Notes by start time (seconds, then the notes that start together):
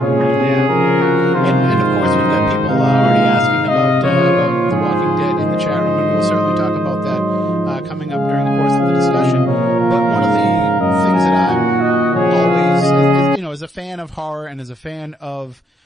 0.02 A#2 C#3 G#4 C#5
0.36 C3
0.69 C#3 F3 A#4
1.02 F#4
1.34 C3 D#3 F4 C5
1.68 G#2
2.02 F#2 D#4
2.36 G#2
2.69 C3 G#3 D#4 F5
3.02 A#2
3.36 G#2
3.69 C3 D#5
4.02 C#3 F3 F4 C#5
4.36 A#2
4.70 G#2 F3 G#4 C5
5.04 G#2
5.38 G#2 D#3 C5 D#5
5.72 F3
6.07 F#3
6.41 F3
6.75 D#3
7.10 F#3
7.43 F3
7.78 D#3
8.11 C#3 G#3 G#4 F5
8.45 G#5
8.79 F3 F5
9.13 C3 D#5
9.46 A#2 F3 A#4 C#5
9.81 F5
10.13 G#2 C#3
10.80 F#2 F#3 A#4 D#5
11.14 G#5
11.47 A#2 D#3 F#4 F#5
11.81 D#5
12.14 C#3 F3 G#4 C#5
12.48 F5
12.81 C#3 G#4 D#5
13.14 C#5